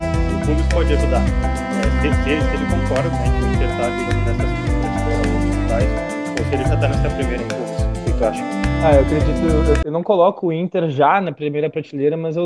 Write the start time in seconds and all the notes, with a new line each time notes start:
Already playing: E2 E3 G3 E4 A4 E5 B5
0.01 B4, open hi-hat, cabasa
0.14 B2, kick, open hi-hat, cabasa
0.29 G3, cabasa
0.42 C2, open hi-hat, cabasa, low woodblock
0.58 B2, open hi-hat, cabasa
0.70 E3 E4 C5, finger snap, open hi-hat, cabasa
0.78 open hi-hat
0.87 cabasa
0.92 open hi-hat
0.99 B2, cabasa
1.14 G3, open hi-hat, cabasa
1.27 B2 C4, kick, open hi-hat, cabasa
1.42 E3 G5, cabasa, low woodblock
1.55 B2, open hi-hat, cabasa
1.71 G3 B4, open hi-hat, cabasa
1.75 cabasa
1.81 cabasa
1.83 C2 B2, finger snap, cabasa
1.85 cabasa
2.01 cabasa
2.12 E2 E3, kick, open hi-hat, cabasa, low woodblock
2.28 open hi-hat, cabasa
2.40 B2 C5, kick, open hi-hat, cabasa
2.56 G3, cabasa
2.68 G1, kick, open hi-hat, cabasa
2.85 B2, open hi-hat, cabasa
2.96 C2 E3, finger snap, open hi-hat, cabasa
3.13 G5, open hi-hat, cabasa
3.20 open hi-hat
3.24 B2 G4, kick, open hi-hat, cabasa
3.29 open hi-hat
3.34 open hi-hat
3.39 open hi-hat
3.41 G3 B4, open hi-hat, cabasa
3.44 open hi-hat
3.54 G1 B2 F4, kick, open hi-hat, cabasa
3.69 F3, cabasa, low woodblock
3.82 B2, open hi-hat, cabasa
3.92 D4
3.98 G3, open hi-hat, cabasa
4.10 G1 B2 B4, finger snap, open hi-hat, cabasa
4.27 cabasa
4.39 B1 F3 F4, kick, open hi-hat, cabasa, low woodblock
4.55 F5, open hi-hat
4.67 B2 D4, kick, open hi-hat, cabasa
4.82 G3 G5, cabasa
4.95 G1, open hi-hat, cabasa, low woodblock
5.11 B2 B4, open hi-hat, cabasa
5.23 F3, finger snap, open hi-hat, cabasa
5.40 open hi-hat, cabasa
5.46 open hi-hat
5.52 B2 E4, cabasa
5.68 G3, open hi-hat, cabasa
5.80 A2 D4 C5, kick, open hi-hat, cabasa
5.96 E3, cabasa, low woodblock
6.00 A4, low woodblock
6.04 low woodblock
6.07 A2, open hi-hat, low woodblock
6.10 cabasa, low woodblock
6.18 low woodblock
6.22 F3, open hi-hat, low woodblock
6.26 cabasa
6.37 F1 A2 D4, finger snap, open hi-hat, cabasa
6.53 G5, finger snap, cabasa
6.56 cabasa
6.60 cabasa
6.63 open hi-hat, cabasa, low woodblock
6.65 A1 E3 C4, kick, cabasa
6.81 B4 E5, open hi-hat, cabasa
6.92 C2 A2, kick, open hi-hat, cabasa
6.98 open hi-hat
7.02 open hi-hat
7.08 F3, open hi-hat, cabasa
7.11 open hi-hat
7.17 open hi-hat
7.21 kick, open hi-hat, cabasa
7.38 A2, open hi-hat
7.50 E3 C5, finger snap, open hi-hat, cabasa
7.66 open hi-hat, cabasa
7.73 open hi-hat
7.79 A2, kick, cabasa
7.94 F3, open hi-hat, cabasa
8.06 B2 G3, kick, open hi-hat, cabasa
8.23 E3 G5, cabasa, low woodblock
8.35 B2 D4, open hi-hat, cabasa
8.50 G3 B4, open hi-hat, cabasa
8.63 C2 E3, finger snap, open hi-hat, cabasa
8.73 B5
8.80 cabasa
8.92 E2 E3, kick, open hi-hat, cabasa, low woodblock
9.08 open hi-hat, cabasa
9.19 B2 E4 C5, kick, open hi-hat, cabasa
9.36 G3, cabasa
9.48 C2, open hi-hat, cabasa, low woodblock
9.57 open hi-hat
9.64 B2, open hi-hat, cabasa
9.71 open hi-hat
9.75 E3, finger snap, open hi-hat, cabasa